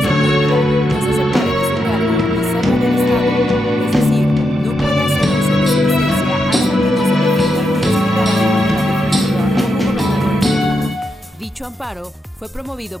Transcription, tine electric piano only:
0.03 1.30 F#3 medium
0.03 1.27 A3 medium
0.03 1.28 C#4 medium
0.03 1.28 D4 medium
0.03 1.28 F#4 medium
0.03 1.28 C#5 medium
1.32 2.56 A#3 medium
1.32 2.57 C#4 medium
1.32 2.57 E4 medium
1.32 2.58 F#4 medium
1.32 2.58 C#5 medium
2.63 3.90 B2 medium
2.63 3.87 A3 medium
2.63 3.87 B3 medium
2.63 3.87 D4 medium
2.63 3.87 F#4 medium
2.63 2.71 A4 medium
2.72 3.91 B4 medium
3.92 5.19 D3 medium
3.92 5.16 A3 medium
3.92 5.17 C4 medium
3.92 5.17 D4 medium
3.92 5.17 F#4 medium
3.92 5.17 D5 loud
5.21 6.49 B2 medium
5.21 6.45 G3 medium
5.21 6.46 B3 medium
5.21 6.46 D4 medium
5.21 6.46 E4 medium
5.21 5.30 A4 medium
5.30 6.50 B4 medium
6.52 7.76 G3 medium
6.52 6.59 A3 medium
6.52 7.76 D4 medium
6.52 7.76 E4 medium
6.52 7.77 C#5 medium
6.59 7.79 B3 medium
7.82 9.09 A2 medium
7.82 9.05 G3 medium
7.82 9.06 A3 medium
7.82 7.89 B3 medium
7.82 9.06 E4 medium
7.82 9.07 A4 medium
7.90 9.09 C#4 medium
9.13 10.35 G3 medium
9.13 10.36 A3 medium
9.13 10.36 C#4 medium
9.13 10.36 E4 medium
9.13 9.20 A#4 medium
9.22 10.40 B4 loud
9.57 9.96 E5 medium
10.00 10.39 B5 medium
10.43 10.83 D2 medium
10.43 10.83 F#3 medium
10.43 10.83 C#4 medium
10.43 10.83 D4 medium
10.43 10.83 A4 medium

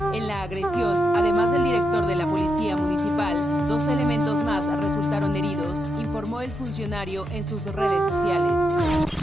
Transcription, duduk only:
0.00 0.40 G4 medium
0.63 0.72 G4 medium
0.71 2.14 F4 medium
2.14 2.25 F4 soft
2.23 2.63 D#4 medium
2.63 2.71 D#4 soft
2.70 6.44 D4 medium
7.76 8.06 G4 medium
8.09 8.86 F4 medium
8.85 9.05 D#4 medium

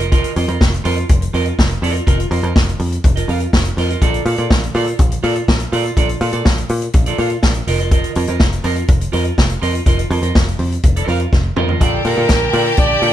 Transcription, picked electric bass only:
0.00 0.22 F1 medium
0.36 0.45 F2 loud
0.48 0.57 F2 medium
0.61 0.78 F1 medium
0.85 1.03 F2 loud
1.10 1.27 F1 loud
1.34 1.51 F2 medium
1.59 1.76 F1 loud
1.82 2.00 F2 medium
2.07 2.24 F1 loud
2.31 2.40 F2 loud
2.43 2.52 F2 medium
2.56 2.73 F1 loud
2.80 2.97 F2 medium
3.05 3.22 F1 loud
3.28 3.46 F2 medium
3.53 3.70 F1 medium
3.77 3.95 F2 medium
4.02 4.19 A#1 medium
4.26 4.34 A#2 medium
4.38 4.47 A#2 medium
4.51 4.68 A#1 loud
4.75 4.92 A#2 loud
4.99 5.17 A#1 loud
5.24 5.41 A#2 medium
5.48 5.66 A#1 medium
5.73 5.90 A#2 medium
5.97 6.14 A#1 medium
6.21 6.30 A#2 loud
6.33 6.42 A#2 medium
6.46 6.63 A#1 medium
6.70 6.87 A#2 loud
6.94 7.12 A#1 medium
7.19 7.36 A#2 medium
7.43 7.61 A#1 loud
7.67 8.02 F1 medium
8.16 8.25 F2 loud
8.28 8.37 F2 medium
8.40 8.58 F1 loud
8.64 8.82 F2 loud
8.89 9.06 F1 loud
9.13 9.31 F2 medium
9.38 9.55 F1 loud
9.62 9.80 F2 medium
9.86 10.04 F1 medium
10.10 10.19 F2 loud
10.22 10.31 F2 medium
10.36 10.53 F1 medium
10.59 10.77 F2 medium
10.84 11.01 F1 medium
11.08 11.25 F2 medium
11.33 11.50 F1 medium
11.57 11.74 F2 medium
11.81 11.98 A#1 loud
12.05 12.14 A#2 loud
12.17 12.26 A#2 medium
12.30 12.47 A#1 loud
12.53 12.71 A#2 loud
12.78 12.96 A#1 loud
13.02 13.13 A#2 medium

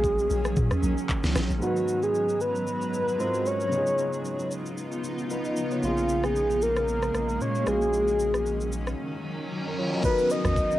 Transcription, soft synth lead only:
0.00 1.10 G#4 loud
1.62 2.05 F#4 medium
2.03 2.43 G#4 medium
2.41 3.22 B4 loud
3.20 3.48 C5 loud
3.47 4.52 C#5 loud
5.84 6.26 F4 medium
6.24 6.64 G#4 medium
6.63 7.43 A#4 loud
7.42 7.70 C#5 loud
7.68 8.73 G#4 loud
10.05 10.33 B4 loud
10.31 10.79 D#5 loud

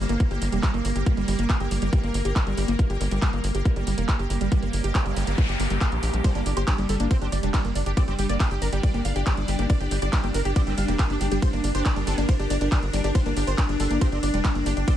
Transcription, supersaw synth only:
6.24 6.30 C5 loud
6.35 6.41 D4 medium
6.46 6.52 D4 medium
6.57 6.62 C5 loud
6.68 6.73 D4 medium
6.78 6.84 D4 medium
6.89 6.95 A4 medium
7.00 7.06 D4 medium
7.11 7.16 C5 medium
7.22 7.27 D4 medium
7.32 7.38 D5 loud
7.43 7.49 D4 medium
7.54 7.60 D4 medium
7.75 7.81 D4 medium
7.86 7.92 D4 medium
7.97 8.03 D5 loud
8.08 8.14 G4 medium
8.19 8.24 G4 medium
8.29 8.35 D5 loud
8.40 8.46 G4 medium
8.51 8.57 G4 medium
8.62 8.67 A#4 medium
8.73 8.78 G4 medium
8.83 8.89 D5 medium
8.94 9.00 G4 medium
9.05 9.11 F5 loud
9.16 9.21 G4 medium
9.27 9.32 G4 medium
9.48 9.54 G4 medium
9.59 9.65 G4 medium
9.70 9.75 D5 loud
9.80 9.86 G4 medium
9.91 9.97 G4 medium
10.02 10.08 D5 loud
10.13 10.19 G4 medium
10.24 10.29 G4 medium
10.34 10.40 A#4 medium
10.45 10.51 G4 medium
10.56 10.62 D5 medium
10.67 10.72 G4 medium
10.78 10.83 F5 medium
10.88 10.94 G4 medium
10.99 11.05 G4 medium
11.21 11.26 G4 medium
11.32 11.37 G4 medium
11.42 11.48 C5 loud
11.53 11.59 D4 medium
11.64 11.70 D4 medium
11.75 11.80 C5 medium
11.85 11.91 D4 medium
11.96 12.02 D4 medium
12.07 12.13 A4 medium
12.18 12.24 D4 medium
12.29 12.34 C5 medium
12.39 12.45 D4 medium
12.50 12.56 D5 loud
12.61 12.67 D4 medium
12.72 12.78 D4 medium
12.93 12.99 D4 medium
13.04 13.10 D4 medium
13.15 13.21 C5 loud
13.26 13.31 D4 medium
13.37 13.42 D4 medium
13.47 13.53 C5 loud
13.58 13.64 D4 medium
13.69 13.75 D4 medium
13.80 13.85 A4 medium
13.91 13.96 D4 medium
14.01 14.07 C5 medium
14.12 14.18 D4 medium
14.23 14.29 D5 medium
14.34 14.39 D4 medium
14.45 14.50 D4 medium
14.66 14.72 D4 medium
14.77 14.83 D4 medium
14.88 14.93 D5 loud

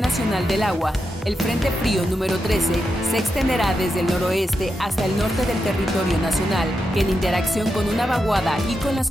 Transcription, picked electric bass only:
0.05 0.47 A1 medium
0.51 0.71 A1 medium
1.40 1.60 A1 medium
1.63 1.83 C2 loud
1.85 2.05 A1 medium
2.28 2.50 A1 medium
2.52 2.73 E2 loud
2.75 2.95 A1 loud
2.95 3.17 A2 loud
3.19 muted picked electric bass stroke soft
3.41 3.62 A1 loud
3.64 4.06 F#1 medium
4.07 4.29 F#1 medium
4.98 5.19 F#1 medium
5.21 5.42 A1 medium
5.43 5.65 A1 medium
5.66 6.08 B1 medium
6.11 6.32 F#1 medium
6.33 6.55 D2 medium
6.57 6.77 B1 medium
6.79 7.21 F#1 medium
7.22 7.37 A1 medium
7.47 7.61 A1 medium
7.70 7.84 A1 medium
7.93 8.06 G2 medium
8.15 8.29 A1 medium
8.36 8.50 A1 medium
8.61 8.74 A1 medium
8.82 8.96 A1 medium

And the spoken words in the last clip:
Nacional del Agua, el Frente Frío número 13 se extenderá desde el noroeste hasta el norte del territorio nacional, que en interacción con una vaguada y con las